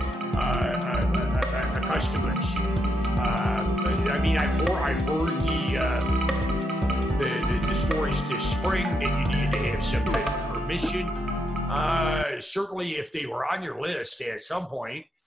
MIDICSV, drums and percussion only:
0, 0, Header, 1, 2, 480
1, 0, Start_track
1, 0, Key_signature, -4, "minor"
1, 0, Tempo, 405405
1, 726, Time_signature, 4, 2, 24, 8
1, 14482, End_track
2, 0, Start_track
2, 0, Title_t, "Drums"
2, 7, Note_on_c, 9, 76, 51
2, 126, Note_off_c, 9, 76, 0
2, 156, Note_on_c, 9, 42, 55
2, 247, Note_on_c, 9, 76, 50
2, 247, Note_on_c, 9, 82, 74
2, 275, Note_off_c, 9, 42, 0
2, 366, Note_off_c, 9, 76, 0
2, 366, Note_off_c, 9, 82, 0
2, 395, Note_on_c, 9, 36, 106
2, 396, Note_on_c, 9, 64, 87
2, 487, Note_on_c, 9, 76, 80
2, 514, Note_off_c, 9, 36, 0
2, 514, Note_off_c, 9, 64, 0
2, 605, Note_off_c, 9, 76, 0
2, 635, Note_on_c, 9, 42, 80
2, 726, Note_on_c, 9, 36, 121
2, 754, Note_off_c, 9, 42, 0
2, 845, Note_off_c, 9, 36, 0
2, 875, Note_on_c, 9, 76, 50
2, 966, Note_on_c, 9, 42, 51
2, 993, Note_off_c, 9, 76, 0
2, 1085, Note_off_c, 9, 42, 0
2, 1115, Note_on_c, 9, 76, 54
2, 1206, Note_on_c, 9, 36, 116
2, 1233, Note_off_c, 9, 76, 0
2, 1324, Note_off_c, 9, 36, 0
2, 1354, Note_on_c, 9, 42, 79
2, 1354, Note_on_c, 9, 64, 81
2, 1354, Note_on_c, 9, 76, 78
2, 1473, Note_off_c, 9, 42, 0
2, 1473, Note_off_c, 9, 64, 0
2, 1473, Note_off_c, 9, 76, 0
2, 1595, Note_on_c, 9, 36, 118
2, 1686, Note_on_c, 9, 37, 120
2, 1686, Note_on_c, 9, 42, 87
2, 1686, Note_on_c, 9, 76, 51
2, 1713, Note_off_c, 9, 36, 0
2, 1804, Note_off_c, 9, 37, 0
2, 1804, Note_off_c, 9, 42, 0
2, 1804, Note_off_c, 9, 76, 0
2, 1926, Note_on_c, 9, 76, 50
2, 2044, Note_off_c, 9, 76, 0
2, 2074, Note_on_c, 9, 36, 108
2, 2075, Note_on_c, 9, 42, 51
2, 2166, Note_on_c, 9, 76, 77
2, 2193, Note_off_c, 9, 36, 0
2, 2193, Note_off_c, 9, 42, 0
2, 2284, Note_off_c, 9, 76, 0
2, 2405, Note_on_c, 9, 36, 125
2, 2524, Note_off_c, 9, 36, 0
2, 2554, Note_on_c, 9, 42, 82
2, 2554, Note_on_c, 9, 76, 51
2, 2673, Note_off_c, 9, 42, 0
2, 2673, Note_off_c, 9, 76, 0
2, 2795, Note_on_c, 9, 76, 48
2, 2885, Note_on_c, 9, 36, 106
2, 2886, Note_on_c, 9, 42, 50
2, 2913, Note_off_c, 9, 76, 0
2, 3004, Note_off_c, 9, 36, 0
2, 3005, Note_off_c, 9, 42, 0
2, 3034, Note_on_c, 9, 76, 75
2, 3153, Note_off_c, 9, 76, 0
2, 3274, Note_on_c, 9, 36, 120
2, 3274, Note_on_c, 9, 42, 78
2, 3274, Note_on_c, 9, 64, 82
2, 3365, Note_on_c, 9, 76, 50
2, 3393, Note_off_c, 9, 36, 0
2, 3393, Note_off_c, 9, 42, 0
2, 3393, Note_off_c, 9, 64, 0
2, 3484, Note_off_c, 9, 76, 0
2, 3606, Note_on_c, 9, 42, 86
2, 3606, Note_on_c, 9, 76, 51
2, 3725, Note_off_c, 9, 42, 0
2, 3725, Note_off_c, 9, 76, 0
2, 3755, Note_on_c, 9, 36, 108
2, 3846, Note_on_c, 9, 76, 75
2, 3873, Note_off_c, 9, 36, 0
2, 3964, Note_off_c, 9, 76, 0
2, 3995, Note_on_c, 9, 42, 51
2, 4086, Note_on_c, 9, 36, 118
2, 4087, Note_on_c, 9, 82, 77
2, 4114, Note_off_c, 9, 42, 0
2, 4205, Note_off_c, 9, 36, 0
2, 4205, Note_off_c, 9, 82, 0
2, 4235, Note_on_c, 9, 76, 49
2, 4354, Note_off_c, 9, 76, 0
2, 4475, Note_on_c, 9, 76, 47
2, 4521, Note_off_c, 9, 76, 0
2, 4521, Note_on_c, 9, 76, 39
2, 4566, Note_off_c, 9, 76, 0
2, 4566, Note_on_c, 9, 76, 50
2, 4641, Note_off_c, 9, 76, 0
2, 4641, Note_on_c, 9, 76, 26
2, 4715, Note_on_c, 9, 36, 108
2, 4760, Note_off_c, 9, 76, 0
2, 4807, Note_on_c, 9, 42, 48
2, 4807, Note_on_c, 9, 76, 73
2, 4834, Note_off_c, 9, 36, 0
2, 4926, Note_off_c, 9, 42, 0
2, 4926, Note_off_c, 9, 76, 0
2, 5047, Note_on_c, 9, 36, 120
2, 5165, Note_off_c, 9, 36, 0
2, 5196, Note_on_c, 9, 42, 79
2, 5196, Note_on_c, 9, 64, 87
2, 5196, Note_on_c, 9, 76, 53
2, 5314, Note_off_c, 9, 42, 0
2, 5314, Note_off_c, 9, 64, 0
2, 5314, Note_off_c, 9, 76, 0
2, 5436, Note_on_c, 9, 76, 48
2, 5527, Note_on_c, 9, 36, 110
2, 5527, Note_on_c, 9, 37, 116
2, 5527, Note_on_c, 9, 42, 87
2, 5555, Note_off_c, 9, 76, 0
2, 5645, Note_off_c, 9, 36, 0
2, 5646, Note_off_c, 9, 37, 0
2, 5646, Note_off_c, 9, 42, 0
2, 5916, Note_on_c, 9, 36, 115
2, 5916, Note_on_c, 9, 42, 51
2, 6008, Note_on_c, 9, 76, 49
2, 6034, Note_off_c, 9, 36, 0
2, 6034, Note_off_c, 9, 42, 0
2, 6126, Note_off_c, 9, 76, 0
2, 6247, Note_on_c, 9, 76, 50
2, 6366, Note_off_c, 9, 76, 0
2, 6396, Note_on_c, 9, 36, 107
2, 6396, Note_on_c, 9, 42, 74
2, 6487, Note_on_c, 9, 76, 79
2, 6514, Note_off_c, 9, 36, 0
2, 6514, Note_off_c, 9, 42, 0
2, 6606, Note_off_c, 9, 76, 0
2, 6727, Note_on_c, 9, 36, 115
2, 6728, Note_on_c, 9, 42, 47
2, 6845, Note_off_c, 9, 36, 0
2, 6846, Note_off_c, 9, 42, 0
2, 6875, Note_on_c, 9, 76, 52
2, 6994, Note_off_c, 9, 76, 0
2, 7116, Note_on_c, 9, 42, 77
2, 7116, Note_on_c, 9, 76, 25
2, 7127, Note_off_c, 9, 76, 0
2, 7127, Note_on_c, 9, 76, 28
2, 7177, Note_off_c, 9, 76, 0
2, 7177, Note_on_c, 9, 76, 34
2, 7207, Note_off_c, 9, 76, 0
2, 7207, Note_on_c, 9, 36, 100
2, 7207, Note_on_c, 9, 76, 37
2, 7234, Note_off_c, 9, 42, 0
2, 7257, Note_off_c, 9, 76, 0
2, 7257, Note_on_c, 9, 76, 38
2, 7288, Note_off_c, 9, 76, 0
2, 7288, Note_on_c, 9, 76, 43
2, 7325, Note_off_c, 9, 36, 0
2, 7356, Note_off_c, 9, 76, 0
2, 7356, Note_on_c, 9, 76, 74
2, 7446, Note_on_c, 9, 37, 110
2, 7446, Note_on_c, 9, 42, 80
2, 7474, Note_off_c, 9, 76, 0
2, 7527, Note_off_c, 9, 42, 0
2, 7527, Note_on_c, 9, 42, 67
2, 7565, Note_off_c, 9, 37, 0
2, 7595, Note_on_c, 9, 36, 107
2, 7607, Note_off_c, 9, 42, 0
2, 7607, Note_on_c, 9, 42, 57
2, 7686, Note_on_c, 9, 76, 51
2, 7714, Note_off_c, 9, 36, 0
2, 7726, Note_off_c, 9, 42, 0
2, 7805, Note_off_c, 9, 76, 0
2, 7835, Note_on_c, 9, 42, 50
2, 7927, Note_on_c, 9, 76, 52
2, 7927, Note_on_c, 9, 82, 86
2, 7954, Note_off_c, 9, 42, 0
2, 8045, Note_off_c, 9, 76, 0
2, 8045, Note_off_c, 9, 82, 0
2, 8075, Note_on_c, 9, 36, 103
2, 8075, Note_on_c, 9, 64, 95
2, 8167, Note_on_c, 9, 76, 82
2, 8194, Note_off_c, 9, 36, 0
2, 8194, Note_off_c, 9, 64, 0
2, 8285, Note_off_c, 9, 76, 0
2, 8315, Note_on_c, 9, 42, 73
2, 8407, Note_on_c, 9, 36, 107
2, 8433, Note_off_c, 9, 42, 0
2, 8525, Note_off_c, 9, 36, 0
2, 8555, Note_on_c, 9, 76, 53
2, 8647, Note_on_c, 9, 42, 50
2, 8674, Note_off_c, 9, 76, 0
2, 8765, Note_off_c, 9, 42, 0
2, 8795, Note_on_c, 9, 76, 55
2, 8887, Note_on_c, 9, 36, 100
2, 8914, Note_off_c, 9, 76, 0
2, 9005, Note_off_c, 9, 36, 0
2, 9035, Note_on_c, 9, 42, 77
2, 9035, Note_on_c, 9, 64, 88
2, 9035, Note_on_c, 9, 76, 37
2, 9046, Note_off_c, 9, 76, 0
2, 9046, Note_on_c, 9, 76, 51
2, 9095, Note_off_c, 9, 76, 0
2, 9095, Note_on_c, 9, 76, 65
2, 9154, Note_off_c, 9, 42, 0
2, 9154, Note_off_c, 9, 64, 0
2, 9214, Note_off_c, 9, 76, 0
2, 9275, Note_on_c, 9, 36, 110
2, 9366, Note_on_c, 9, 37, 112
2, 9366, Note_on_c, 9, 42, 89
2, 9366, Note_on_c, 9, 76, 53
2, 9394, Note_off_c, 9, 36, 0
2, 9484, Note_off_c, 9, 37, 0
2, 9484, Note_off_c, 9, 42, 0
2, 9484, Note_off_c, 9, 76, 0
2, 9606, Note_on_c, 9, 76, 55
2, 9725, Note_off_c, 9, 76, 0
2, 9755, Note_on_c, 9, 42, 51
2, 9847, Note_on_c, 9, 76, 84
2, 9874, Note_off_c, 9, 42, 0
2, 9965, Note_off_c, 9, 76, 0
2, 10086, Note_on_c, 9, 36, 117
2, 10205, Note_off_c, 9, 36, 0
2, 10235, Note_on_c, 9, 42, 73
2, 10235, Note_on_c, 9, 76, 55
2, 10258, Note_off_c, 9, 42, 0
2, 10258, Note_on_c, 9, 42, 60
2, 10282, Note_off_c, 9, 42, 0
2, 10282, Note_on_c, 9, 42, 50
2, 10354, Note_off_c, 9, 76, 0
2, 10400, Note_off_c, 9, 42, 0
2, 10476, Note_on_c, 9, 76, 52
2, 10566, Note_on_c, 9, 36, 102
2, 10594, Note_off_c, 9, 76, 0
2, 10685, Note_off_c, 9, 36, 0
2, 10716, Note_on_c, 9, 42, 53
2, 10716, Note_on_c, 9, 76, 87
2, 10716, Note_on_c, 9, 82, 28
2, 10728, Note_off_c, 9, 82, 0
2, 10728, Note_on_c, 9, 82, 33
2, 10777, Note_off_c, 9, 82, 0
2, 10777, Note_on_c, 9, 82, 38
2, 10808, Note_off_c, 9, 82, 0
2, 10808, Note_on_c, 9, 82, 41
2, 10835, Note_off_c, 9, 42, 0
2, 10835, Note_off_c, 9, 76, 0
2, 10857, Note_off_c, 9, 82, 0
2, 10857, Note_on_c, 9, 82, 49
2, 10888, Note_off_c, 9, 82, 0
2, 10888, Note_on_c, 9, 82, 52
2, 10955, Note_on_c, 9, 36, 111
2, 10956, Note_on_c, 9, 42, 83
2, 10956, Note_on_c, 9, 64, 92
2, 11006, Note_off_c, 9, 82, 0
2, 11046, Note_on_c, 9, 76, 55
2, 11073, Note_off_c, 9, 36, 0
2, 11074, Note_off_c, 9, 42, 0
2, 11074, Note_off_c, 9, 64, 0
2, 11165, Note_off_c, 9, 76, 0
2, 11286, Note_on_c, 9, 37, 112
2, 11286, Note_on_c, 9, 42, 96
2, 11286, Note_on_c, 9, 76, 54
2, 11405, Note_off_c, 9, 37, 0
2, 11405, Note_off_c, 9, 42, 0
2, 11405, Note_off_c, 9, 76, 0
2, 11435, Note_on_c, 9, 36, 96
2, 11458, Note_off_c, 9, 36, 0
2, 11458, Note_on_c, 9, 36, 79
2, 11481, Note_off_c, 9, 36, 0
2, 11481, Note_on_c, 9, 36, 63
2, 11503, Note_off_c, 9, 36, 0
2, 11503, Note_on_c, 9, 36, 51
2, 11526, Note_off_c, 9, 36, 0
2, 11526, Note_on_c, 9, 36, 43
2, 11563, Note_off_c, 9, 36, 0
2, 11563, Note_on_c, 9, 36, 37
2, 11601, Note_off_c, 9, 36, 0
2, 11601, Note_on_c, 9, 36, 29
2, 11638, Note_off_c, 9, 36, 0
2, 11638, Note_on_c, 9, 36, 24
2, 11675, Note_on_c, 9, 42, 56
2, 11756, Note_off_c, 9, 36, 0
2, 11766, Note_on_c, 9, 36, 110
2, 11766, Note_on_c, 9, 82, 78
2, 11793, Note_off_c, 9, 42, 0
2, 11884, Note_off_c, 9, 82, 0
2, 11885, Note_off_c, 9, 36, 0
2, 11915, Note_on_c, 9, 48, 51
2, 11915, Note_on_c, 9, 64, 95
2, 11915, Note_on_c, 9, 76, 55
2, 12006, Note_on_c, 9, 38, 79
2, 12033, Note_off_c, 9, 48, 0
2, 12033, Note_off_c, 9, 64, 0
2, 12033, Note_off_c, 9, 76, 0
2, 12125, Note_off_c, 9, 38, 0
2, 12155, Note_on_c, 9, 38, 82
2, 12155, Note_on_c, 9, 42, 79
2, 12155, Note_on_c, 9, 76, 55
2, 12247, Note_off_c, 9, 76, 0
2, 12247, Note_on_c, 9, 76, 47
2, 12274, Note_off_c, 9, 38, 0
2, 12274, Note_off_c, 9, 42, 0
2, 12365, Note_off_c, 9, 76, 0
2, 12487, Note_on_c, 9, 42, 47
2, 12487, Note_on_c, 9, 76, 68
2, 12605, Note_off_c, 9, 42, 0
2, 12605, Note_off_c, 9, 76, 0
2, 12876, Note_on_c, 9, 42, 74
2, 12876, Note_on_c, 9, 76, 50
2, 12994, Note_off_c, 9, 42, 0
2, 12994, Note_off_c, 9, 76, 0
2, 13115, Note_on_c, 9, 76, 46
2, 13206, Note_on_c, 9, 42, 83
2, 13233, Note_off_c, 9, 76, 0
2, 13325, Note_off_c, 9, 42, 0
2, 13355, Note_on_c, 9, 76, 69
2, 13473, Note_off_c, 9, 76, 0
2, 13595, Note_on_c, 9, 42, 48
2, 13686, Note_on_c, 9, 76, 48
2, 13714, Note_off_c, 9, 42, 0
2, 13805, Note_off_c, 9, 76, 0
2, 13927, Note_on_c, 9, 76, 50
2, 14045, Note_off_c, 9, 76, 0
2, 14075, Note_on_c, 9, 42, 73
2, 14166, Note_on_c, 9, 76, 71
2, 14193, Note_off_c, 9, 42, 0
2, 14284, Note_off_c, 9, 76, 0
2, 14406, Note_on_c, 9, 42, 49
2, 14482, Note_off_c, 9, 42, 0
2, 14482, End_track
0, 0, End_of_file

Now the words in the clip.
a, a, a, custom list? Uh, I mean, I've heard, I've heard the, uh, the, the, the, stories this spring that you needed to have some type of permission. Uh, certainly, if they were on your list at some point,